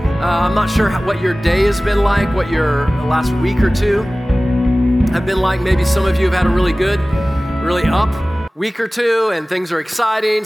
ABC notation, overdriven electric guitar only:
X:1
M:4/4
L:1/16
Q:1/4=85
K:Alyd
V:1 name="Overdriven electric guitar"
[A,,E,A,CE]2 [E,A,CE] [A,CE] [A,,E,A,CE]2 [E,A,CE] [A,CE] [G,B,EG] [B,EG] [G,B,EG] [B,EG] [G,B,EG] [B,EG] [B,,F,B,DF]2 | [B,,F,B,DF]2 [F,B,DF] [B,DF] [B,,F,B,DF]2 [F,B,DF] [B,DF]2 [B,DF] [F,B,DF] [B,DF] [B,,F,B,DF] [B,DF] [F,B,DF]2 | [C,E,A,CE]2 [E,A,CE] [A,CE] [C,E,A,CE]2 [E,A,CE] [A,CE]2 [A,CE] [E,A,CE] [A,CE] [C,E,A,CE] [A,CE] [E,A,CE]2 |]